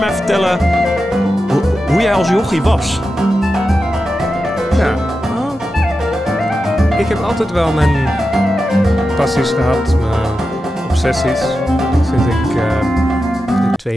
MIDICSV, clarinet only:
0, 0, Header, 1, 2, 480
1, 0, Start_track
1, 0, Key_signature, -1, "major"
1, 0, Tempo, 515464
1, 80, Time_signature, 4, 2, 24, 8
1, 12813, End_track
2, 0, Start_track
2, 0, Title_t, "Clarinet"
2, 0, Program_c, 0, 71
2, 74, Note_on_c, 0, 74, 83
2, 214, Note_on_c, 0, 76, 90
2, 227, Note_off_c, 0, 74, 0
2, 320, Note_on_c, 0, 74, 75
2, 334, Note_off_c, 0, 76, 0
2, 406, Note_on_c, 0, 72, 60
2, 420, Note_off_c, 0, 74, 0
2, 489, Note_on_c, 0, 76, 71
2, 503, Note_off_c, 0, 72, 0
2, 574, Note_on_c, 0, 77, 108
2, 588, Note_off_c, 0, 76, 0
2, 788, Note_on_c, 0, 72, 98
2, 802, Note_off_c, 0, 77, 0
2, 902, Note_on_c, 0, 70, 81
2, 916, Note_off_c, 0, 72, 0
2, 1037, Note_on_c, 0, 71, 78
2, 1050, Note_off_c, 0, 70, 0
2, 1167, Note_on_c, 0, 62, 62
2, 1181, Note_off_c, 0, 71, 0
2, 1276, Note_on_c, 0, 65, 68
2, 1290, Note_off_c, 0, 62, 0
2, 1396, Note_on_c, 0, 69, 78
2, 1410, Note_off_c, 0, 65, 0
2, 1529, Note_on_c, 0, 71, 71
2, 1543, Note_off_c, 0, 69, 0
2, 1646, Note_on_c, 0, 74, 74
2, 1660, Note_off_c, 0, 71, 0
2, 1763, Note_on_c, 0, 77, 93
2, 1777, Note_off_c, 0, 74, 0
2, 1875, Note_on_c, 0, 75, 88
2, 1889, Note_off_c, 0, 77, 0
2, 2005, Note_on_c, 0, 76, 84
2, 2019, Note_off_c, 0, 75, 0
2, 2116, Note_off_c, 0, 76, 0
2, 2122, Note_on_c, 0, 79, 84
2, 2192, Note_off_c, 0, 79, 0
2, 3191, Note_on_c, 0, 81, 82
2, 3308, Note_on_c, 0, 78, 89
2, 3322, Note_off_c, 0, 81, 0
2, 3438, Note_on_c, 0, 79, 103
2, 3452, Note_off_c, 0, 78, 0
2, 3562, Note_on_c, 0, 77, 70
2, 3576, Note_off_c, 0, 79, 0
2, 3652, Note_on_c, 0, 76, 76
2, 3666, Note_off_c, 0, 77, 0
2, 3779, Note_on_c, 0, 74, 95
2, 3793, Note_off_c, 0, 76, 0
2, 3903, Note_on_c, 0, 76, 82
2, 3917, Note_off_c, 0, 74, 0
2, 4030, Note_on_c, 0, 77, 85
2, 4044, Note_off_c, 0, 76, 0
2, 4139, Note_on_c, 0, 74, 80
2, 4153, Note_off_c, 0, 77, 0
2, 4265, Note_on_c, 0, 71, 74
2, 4279, Note_off_c, 0, 74, 0
2, 4387, Note_on_c, 0, 72, 85
2, 4401, Note_off_c, 0, 71, 0
2, 4512, Note_off_c, 0, 72, 0
2, 4518, Note_on_c, 0, 69, 76
2, 4590, Note_off_c, 0, 69, 0
2, 5347, Note_on_c, 0, 81, 89
2, 5433, Note_on_c, 0, 77, 83
2, 5447, Note_off_c, 0, 81, 0
2, 5510, Note_on_c, 0, 74, 73
2, 5524, Note_off_c, 0, 77, 0
2, 5586, Note_on_c, 0, 70, 89
2, 5600, Note_off_c, 0, 74, 0
2, 5708, Note_on_c, 0, 72, 84
2, 5722, Note_off_c, 0, 70, 0
2, 5828, Note_on_c, 0, 74, 83
2, 5842, Note_off_c, 0, 72, 0
2, 5955, Note_on_c, 0, 77, 90
2, 5969, Note_off_c, 0, 74, 0
2, 6055, Note_on_c, 0, 79, 91
2, 6069, Note_off_c, 0, 77, 0
2, 6189, Note_on_c, 0, 75, 80
2, 6203, Note_off_c, 0, 79, 0
2, 6316, Note_on_c, 0, 74, 87
2, 6330, Note_off_c, 0, 75, 0
2, 6435, Note_off_c, 0, 74, 0
2, 6440, Note_on_c, 0, 77, 86
2, 6510, Note_off_c, 0, 77, 0
2, 7277, Note_on_c, 0, 82, 87
2, 7403, Note_on_c, 0, 81, 82
2, 7417, Note_off_c, 0, 82, 0
2, 7505, Note_on_c, 0, 79, 97
2, 7519, Note_off_c, 0, 81, 0
2, 7627, Note_on_c, 0, 76, 89
2, 7641, Note_off_c, 0, 79, 0
2, 7752, Note_on_c, 0, 77, 90
2, 7766, Note_off_c, 0, 76, 0
2, 7868, Note_on_c, 0, 76, 93
2, 7882, Note_off_c, 0, 77, 0
2, 7988, Note_on_c, 0, 74, 90
2, 8002, Note_off_c, 0, 76, 0
2, 8091, Note_on_c, 0, 72, 82
2, 8105, Note_off_c, 0, 74, 0
2, 8233, Note_on_c, 0, 70, 92
2, 8247, Note_off_c, 0, 72, 0
2, 9674, Note_off_c, 0, 70, 0
2, 10276, Note_on_c, 0, 77, 82
2, 10379, Note_on_c, 0, 76, 107
2, 10393, Note_off_c, 0, 77, 0
2, 10498, Note_on_c, 0, 74, 94
2, 10512, Note_off_c, 0, 76, 0
2, 10634, Note_on_c, 0, 72, 76
2, 10648, Note_off_c, 0, 74, 0
2, 10766, Note_on_c, 0, 73, 79
2, 10779, Note_off_c, 0, 72, 0
2, 10869, Note_off_c, 0, 73, 0
2, 10875, Note_on_c, 0, 60, 84
2, 10979, Note_off_c, 0, 60, 0
2, 10984, Note_on_c, 0, 60, 78
2, 11111, Note_on_c, 0, 62, 97
2, 11125, Note_off_c, 0, 60, 0
2, 11228, Note_off_c, 0, 62, 0
2, 11234, Note_on_c, 0, 60, 71
2, 11453, Note_off_c, 0, 60, 0
2, 11459, Note_on_c, 0, 64, 97
2, 11592, Note_on_c, 0, 62, 92
2, 11606, Note_off_c, 0, 64, 0
2, 11937, Note_on_c, 0, 60, 80
2, 11951, Note_off_c, 0, 62, 0
2, 12303, Note_on_c, 0, 58, 86
2, 12317, Note_off_c, 0, 60, 0
2, 12542, Note_off_c, 0, 58, 0
2, 12548, Note_on_c, 0, 59, 85
2, 12774, Note_off_c, 0, 59, 0
2, 12780, Note_on_c, 0, 59, 78
2, 12813, Note_off_c, 0, 59, 0
2, 12813, End_track
0, 0, End_of_file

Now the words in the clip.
mij vertellen hoe, hoe jij als jochie was? Ja, oh. ik heb altijd wel mijn passies gehad, mijn obsessies. Eigenlijk sinds ik, uh, sinds ik twee